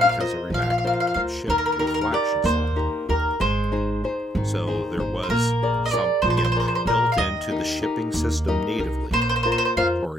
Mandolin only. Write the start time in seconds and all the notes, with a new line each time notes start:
0.01 F5
0.09 F5
0.20 D#5
0.54 F5
0.62 F5
0.70 F5
0.78 F5
0.87 F5
0.93 F5
1.00 F5
1.07 F5
1.14 F5
1.50 A#4
1.58 A#4
1.66 A#4
1.72 A#4
1.79 A#4
1.87 A#4
1.94 A#4
2.01 A#4
2.14 D5
2.45 C5
3.10 A#4
3.41 C5
5.23 C5
5.30 A#4
5.86 D#5
5.91 D5
6.22 C5
6.30 C5
6.37 C5
6.44 C5
6.52 C5
6.60 C5
6.68 C5
6.75 C5
6.87 A#4
7.12 F5
7.18 D#5
9.13 C5
9.22 C5
9.29 C5
9.36 C5
9.43 C5
9.52 C5
9.58 C5
9.65 C5
9.77 F5